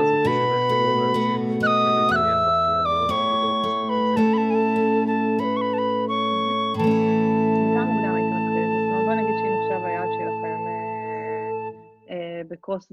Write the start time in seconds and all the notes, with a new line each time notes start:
Already playing: D3 A3 D4 F#4 A4 A5
0.25 B2 F#4 B4 B5
0.69 A3
1.14 A3 B3 F#4
1.60 B3 D#5 F#6
1.67 D#6
2.09 E2 F#5 F#6
2.14 E5 E6
2.85 D5 D6
3.09 A2 E4 C#5 C#6
3.63 A3
3.89 B4 B5
4.16 A3 C#4 E4 A4 A5
4.33 B5
4.38 A5
4.50 G#5
4.55 A5
4.76 C#4
5.07 A4 A5
5.39 A3 C#5 B5
5.44 B4
5.57 C#6
5.61 B5
5.74 A5
5.78 B5
6.08 C#5 C#6
6.74 A2 A4 A5
6.79 E3
6.84 A3 C#4
6.91 E4